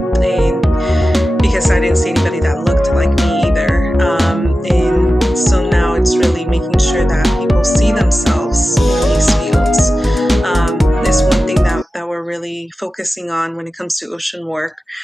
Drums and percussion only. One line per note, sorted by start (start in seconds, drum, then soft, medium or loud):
0.63 kick loud
1.15 snare loud
1.40 kick medium
1.65 kick medium
2.16 snare loud
2.67 kick loud
3.18 snare loud
3.43 kick medium
3.68 kick medium
4.20 snare loud
4.70 kick loud
5.21 snare loud
5.46 kick medium
5.72 kick medium
6.23 snare loud
6.74 kick loud
7.25 snare loud
7.50 kick medium
7.75 kick medium
8.01 kick medium
8.26 snare loud
8.77 kick loud
8.77 closed hi-hat medium
8.77 crash medium
9.02 closed hi-hat medium
9.15 closed hi-hat medium
9.28 snare loud
9.28 closed hi-hat medium
9.53 kick medium
9.53 closed hi-hat medium
9.66 closed hi-hat medium
9.79 kick medium
9.79 closed hi-hat medium
10.04 closed hi-hat medium
10.17 closed hi-hat soft
10.30 snare loud
10.30 closed hi-hat medium
10.55 closed hi-hat medium
10.68 closed hi-hat medium
10.80 kick loud
10.80 closed hi-hat medium
11.05 closed hi-hat medium
11.19 closed hi-hat medium
11.32 snare loud
11.32 closed hi-hat medium
11.56 kick medium
11.56 closed hi-hat medium
11.69 closed hi-hat medium